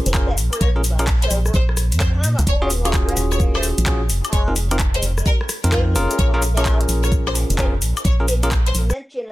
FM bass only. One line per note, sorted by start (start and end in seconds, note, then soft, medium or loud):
0.06 0.39 F1 loud
0.38 0.49 A#1 medium
0.61 1.28 A#1 loud
1.31 1.50 A#1 medium
1.54 1.94 A#1 loud
1.92 2.25 F2 medium
2.23 2.35 A#2 medium
2.39 2.45 C#2 medium
2.47 3.14 D#1 loud
3.16 3.73 D#1 medium
3.78 4.11 A#1 loud
4.09 4.21 F1 medium
4.33 5.00 F1 loud
5.02 5.22 F1 medium
5.64 5.97 F2 medium
5.95 6.07 F1 loud
6.19 6.86 A#1 loud
6.88 7.45 A#1 medium
7.50 7.83 F1 loud
7.82 7.93 A#1 medium
8.05 8.72 A#1 loud
8.75 8.94 A#1 medium